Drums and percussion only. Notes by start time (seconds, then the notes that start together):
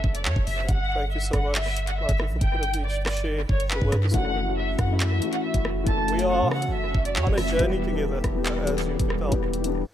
0.04 kick
0.15 closed hi-hat
0.25 clap
0.36 kick
0.47 open hi-hat
0.69 kick, closed hi-hat
1.33 kick, cross-stick, closed hi-hat
1.55 clap, closed hi-hat
1.76 closed hi-hat
1.87 closed hi-hat
2.09 kick, closed hi-hat
2.20 cross-stick
2.41 kick, closed hi-hat
2.63 closed hi-hat
2.74 closed hi-hat
3.06 cross-stick, clap
3.17 closed hi-hat
3.49 kick
3.60 closed hi-hat
3.71 clap
3.81 kick
3.92 cross-stick, closed hi-hat
4.14 kick, closed hi-hat
4.79 kick, cross-stick, closed hi-hat
5.00 clap, closed hi-hat
5.22 closed hi-hat
5.33 closed hi-hat
5.54 kick, closed hi-hat
5.65 cross-stick
5.87 kick, closed hi-hat
6.08 closed hi-hat
6.19 closed hi-hat
6.51 cross-stick
6.62 closed hi-hat
6.95 kick
7.05 closed hi-hat
7.16 clap
7.27 kick
7.38 cross-stick, open hi-hat
7.59 kick, closed hi-hat
8.24 kick, cross-stick, closed hi-hat
8.46 clap, closed hi-hat
8.67 closed hi-hat
8.78 closed hi-hat
8.99 kick, closed hi-hat
9.10 cross-stick
9.32 kick, closed hi-hat
9.53 closed hi-hat
9.64 closed hi-hat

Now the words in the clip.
And thank you so much, Michael, for the privilege to share the word this morning. We are on a journey together, uh, as you could tell.